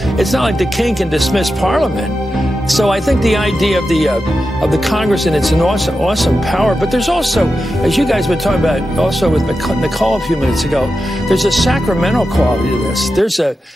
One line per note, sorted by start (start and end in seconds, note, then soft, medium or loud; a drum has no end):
0.00 0.18 C2 medium
0.00 0.12 C2 medium
0.00 3.11 C2 medium
0.00 0.12 C2 medium
0.00 0.27 C3 loud
0.00 3.07 G3 medium
0.00 0.31 C4 medium
0.00 3.11 C4 medium
0.00 0.39 D#4 medium
0.00 0.31 G4 medium
0.00 3.07 G4 medium
0.00 3.07 C5 medium
0.00 3.11 C5 medium
0.00 1.93 F#5 medium
0.00 1.19 G5 loud
0.04 0.32 D#3 medium
0.04 0.32 G3 medium
0.04 taiko loud
0.42 0.58 C2 medium
0.42 0.50 C2 medium
0.42 0.51 C2 medium
0.42 0.65 G3 medium
0.42 0.50 D4 medium
1.18 1.26 C2 loud
1.18 1.34 C2 medium
1.18 1.27 C2 medium
1.18 1.42 C3 medium
1.18 1.54 D#4 medium
1.18 1.57 F5 medium
1.18 1.57 F5 loud
1.18 3.46 G5 medium
1.18 taiko medium
1.57 1.85 D#3 medium
1.57 1.85 G3 medium
1.57 1.85 C4 medium
1.57 1.85 G4 medium
1.57 2.71 G5 loud
1.57 2.73 G5 loud
1.57 taiko low medium
1.95 2.11 C2 medium
1.95 2.04 C2 medium
1.95 2.19 G3 medium
1.95 2.03 D#4 medium
2.33 2.41 C2 medium
2.33 2.42 C2 loud
2.33 2.50 C2 loud
2.33 2.58 C3 loud
2.33 2.70 D#4 medium
2.33 taiko medium
2.72 2.80 C2 medium
2.72 2.89 C2 medium
2.72 2.97 D#3 medium
2.72 2.80 D4 medium
2.72 3.12 G5 medium
2.72 3.12 G5 loud
2.72 5.00 D#6 medium
3.10 3.18 C2 medium
3.10 3.19 C2 loud
3.10 6.21 C2 medium
3.10 3.27 C2 loud
3.10 3.34 C3 loud
3.10 3.39 D#3 medium
3.10 3.39 G3 medium
3.10 6.16 G3 medium
3.10 3.39 C4 medium
3.10 6.16 C4 medium
3.10 3.47 D#4 medium
3.10 3.39 G4 medium
3.10 6.16 G4 medium
3.10 6.15 C5 medium
3.10 6.16 C5 medium
3.10 4.28 C6 loud
3.10 taiko loud
3.49 3.57 C2 medium
3.49 3.65 C2 medium
3.49 3.73 G3 medium
3.49 3.58 D4 medium
4.26 4.42 C2 loud
4.26 4.34 C2 loud
4.26 4.50 C3 loud
4.26 4.63 D#4 medium
4.26 4.66 A5 loud
4.26 4.65 A5 loud
4.26 taiko medium
4.65 4.93 D#3 medium
4.65 4.93 G3 medium
4.65 4.94 C4 medium
4.65 4.94 G4 loud
4.65 6.16 G5 loud
4.65 6.18 G5 loud
4.65 taiko low medium
5.03 5.11 C2 medium
5.03 5.20 C2 medium
5.03 5.28 G3 medium
5.03 5.12 D#4 medium
5.41 5.49 C2 loud
5.41 5.50 C2 loud
5.41 5.57 C2 loud
5.41 5.66 C3 loud
5.41 5.78 D#4 loud
5.41 taiko medium
5.79 5.87 C2 medium
5.79 5.89 C2 medium
5.79 5.96 C2 medium
5.79 6.04 D#3 medium
5.79 5.88 D4 medium
6.18 9.26 E1 medium
6.18 6.27 E1 loud
6.18 6.35 E1 loud
6.18 6.27 E2 loud
6.18 6.46 E3 medium
6.18 6.43 E3 loud
6.18 6.47 G3 medium
6.18 9.23 G3 medium
6.18 9.25 B3 medium
6.18 6.47 B3 medium
6.18 6.55 E4 medium
6.18 9.23 G4 medium
6.18 6.47 G4 medium
6.18 9.23 B4 medium
6.18 9.27 B4 medium
6.18 7.33 G5 loud
6.18 8.47 B5 medium
6.18 taiko loud
6.57 6.73 E1 medium
6.57 6.65 E1 medium
6.57 6.65 E2 medium
6.57 6.82 B3 medium
6.57 6.65 D#4 medium
7.33 7.49 E1 loud
7.33 7.43 E1 loud
7.33 7.42 E2 loud
7.33 7.58 E3 medium
7.33 7.70 E4 loud
7.33 7.73 F#5 loud
7.33 7.74 F#5 loud
7.33 taiko medium
7.73 8.01 E3 medium
7.73 8.01 G3 medium
7.73 8.01 B3 medium
7.73 8.01 G4 loud
7.73 8.86 G5 loud
7.73 taiko low medium
8.11 8.27 E1 medium
8.11 8.20 E1 medium
8.11 8.19 E2 medium
8.11 8.35 B3 medium
8.11 8.19 E4 medium
8.49 8.65 E1 loud
8.49 8.58 E1 loud
8.49 8.57 E2 loud
8.49 8.74 E3 medium
8.49 8.86 E4 medium
8.49 taiko medium
8.87 9.03 E1 medium
8.87 8.97 E1 medium
8.87 8.96 E2 medium
8.87 9.12 G3 medium
8.87 8.96 D#4 medium
8.87 9.26 G5 medium
8.87 9.27 G5 loud
9.26 9.42 E1 loud
9.26 12.36 E1 medium
9.26 9.36 E1 loud
9.26 9.34 E2 loud
9.26 9.50 E3 loud
9.26 9.55 E3 medium
9.26 13.19 G3 medium
9.26 9.55 G3 medium
9.26 12.31 B3 medium
9.26 9.55 B3 medium
9.26 9.63 E4 medium
9.26 9.54 G4 medium
9.26 13.19 G4 medium
9.26 12.31 B4 medium
9.26 12.30 G5 medium
9.26 10.40 B5 loud
9.26 10.41 B5 loud
9.26 taiko loud
9.64 9.80 E1 medium
9.64 9.74 E1 medium
9.64 9.72 E2 medium
9.64 9.89 B3 medium
9.64 9.73 D#4 medium
9.64 11.93 G5 medium
10.41 10.57 E1 medium
10.41 10.51 E1 loud
10.41 10.50 E2 loud
10.41 10.65 E3 loud
10.41 10.78 E4 loud
10.41 10.80 A#5 loud
10.41 10.81 A#5 loud
10.41 taiko medium
10.80 11.08 E3 medium
10.80 11.08 G3 medium
10.80 11.09 B3 medium
10.80 11.09 G4 medium
10.80 11.96 B5 loud
10.80 taiko low medium
11.18 11.34 E1 medium
11.18 11.28 E1 medium
11.18 11.27 E2 medium
11.18 11.43 B3 medium
11.18 11.27 E4 medium
11.57 11.73 E1 medium
11.57 11.66 E1 loud
11.57 11.66 E2 loud
11.57 11.81 E3 loud
11.57 11.93 E4 medium
11.57 taiko medium
11.95 12.11 E1 medium
11.95 12.04 E1 medium
11.95 12.04 E2 medium
11.95 12.20 G3 medium
11.95 12.05 D#4 medium
11.95 12.35 B5 medium
11.95 12.35 B5 loud
12.33 12.41 C2 loud
12.33 13.19 C2 medium
12.33 12.50 C2 loud
12.33 12.43 C2 medium
12.33 12.58 C3 loud
12.33 12.62 D#3 medium
12.33 12.62 G3 medium
12.33 12.63 C4 medium
12.33 13.19 C4 medium
12.33 12.71 D#4 medium
12.33 12.63 G4 medium
12.33 13.19 C5 medium
12.33 13.19 F5 medium
12.33 13.12 C6 loud
12.33 taiko loud
12.72 12.80 C2 medium
12.72 12.81 C2 medium
12.72 12.89 C2 medium
12.72 12.96 G3 medium
12.72 12.82 D4 medium
13.10 13.19 A5 loud